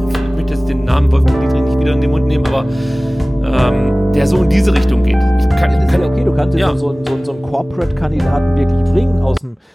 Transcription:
Already playing: G#1 F3 G#3 C4 D4 F4 G4 G#4 D5
0.15 cajon slap
0.52 cajon slap
0.89 C#2, cajon bass, cajon slap
1.23 C3 C4 E4
1.27 C2 D3 A3 E4, cajon bass
1.32 A4 D5
1.67 cajon slap
2.05 cajon slap
2.44 A1, cajon slap
2.82 cajon slap
3.20 G#1, cajon bass, cajon slap
3.55 F3 G3 B3 D4 F4 E5, cajon bass
3.59 G1 F4 A4
3.65 B4
3.97 cajon slap
4.35 B1, cajon bass
4.76 cajon slap
5.13 G5, cajon slap
5.50 C#2 F5, cajon bass, cajon slap
5.85 C3 C4, cajon bass
5.90 C2 E4 A4
5.95 D5
6.29 cajon slap
6.66 muted fingered electric bass stroke, cajon bass
7.07 cajon slap
7.43 cajon slap
7.81 F#1, cajon bass, cajon slap
8.16 F3 C4, cajon bass
8.21 F1 G#4 G5
8.26 D5
8.59 cajon slap
8.97 cajon slap

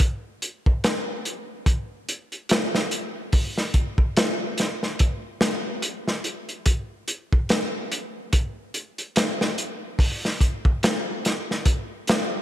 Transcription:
0.00 kick
0.42 closed hi-hat
0.66 kick
0.84 snare, closed hi-hat
1.25 closed hi-hat
1.66 kick, closed hi-hat
2.09 closed hi-hat
2.32 closed hi-hat
2.49 snare, closed hi-hat
2.75 snare
2.91 closed hi-hat
3.32 kick, open hi-hat
3.58 snare
3.74 kick, closed hi-hat
3.98 kick
4.17 snare, closed hi-hat
4.58 snare, closed hi-hat
4.83 snare
4.99 kick, closed hi-hat
5.41 snare, closed hi-hat
5.82 closed hi-hat
6.08 snare
6.24 closed hi-hat
6.49 closed hi-hat
6.66 kick, closed hi-hat
7.08 closed hi-hat
7.33 kick
7.49 snare, closed hi-hat
7.92 closed hi-hat
8.33 kick, closed hi-hat
8.74 closed hi-hat
8.98 closed hi-hat
9.16 snare, closed hi-hat
9.41 snare
9.58 closed hi-hat
9.99 kick, open hi-hat
10.25 snare
10.41 kick, closed hi-hat
10.65 kick
10.83 snare, closed hi-hat
11.25 snare, closed hi-hat
11.51 snare
11.65 kick, closed hi-hat
12.07 snare, closed hi-hat

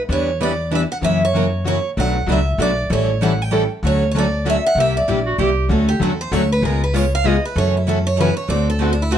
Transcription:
0.09 E2 E3 G3 B3 D4 E4 G4 B4 C#5
0.41 E3 G3 B3 D4 E4 G4 B4 D5
0.71 E3 G3 B3 D4 E4 G4 B4
0.75 E5
0.92 F#5
1.01 F#2 C#3 E3 F#3 A#3 C#4 E4 F#4 A#4 E5
1.25 C#5
1.34 C#3 E3 F#3 A#3 C#4 E4 F#4 A#4
1.65 C#3 E3 F#3 A#3 C#4 E4 F#4 A#4 C#5
1.97 B1 B2 F#3 A3 D4 F#4 B4 F#5
2.27 C#2 B2 F#3 A3 D4 F#4 B4
2.32 E5
2.58 B1 B2 F#3 A3 D4 F#4 B4 D5
2.90 A1 E3 G3 C#4 E4 A4 C#5
3.22 E3 G3 C#4 E4 A4 F#5
3.42 G5
3.52 E3 G3 C#4 E4 A4
3.83 D2 D3 F#3 A3 C#4 F#4 A4
3.87 C#5
4.11 D3 F#3 A3 F#4 C#5
4.16 C#4 A4 D5
4.45 D3 F#3 A3 C#4 F#4 A4
4.50 E5
4.66 F#5
4.75 C2 C3 G3 A#3 E4 G4
4.80 E5
4.97 D5
5.08 A#1 C3 G3 A#3 E4 G4
5.26 F#4
5.38 C2 C3 G3 A#3 E4 G4
5.68 D2 D3 F#3 A3 C#4 F#4 A4
5.89 G4
6.00 E2 D3 F#3 A3 C#4 F#4 A4
6.21 C5
6.31 D2 D3 F#3 A3 C#4 F#4 A4 C#5
6.52 B4
6.62 C#2 C#3 G#3 B3 F4 G#4 A#4
6.84 B4
6.93 C#3 G#3 B3 F4 G#4 C#5
7.15 F5
7.26 C#3 G#3 B3 F4 G#4 D#5
7.45 B4
7.55 F#2 C#3 E3 F#3 A3 C#4 E4 F#4 A4 C#5
7.77 E4
7.87 C#3 E3 F#3 A3 C#4 E4 F#4 A4
8.07 C#5
8.16 C#3 E3 F#3 C#4 E4 A4
8.21 A3 C#4 F#4 B4
8.37 C#5
8.49 D2 D3 A3 C4 F#4 A4 D5
8.70 A4
8.81 D3 A3 C4 F#4 A4
8.93 D4
9.02 E4
9.11 D3 A3 C4 F#4 A4

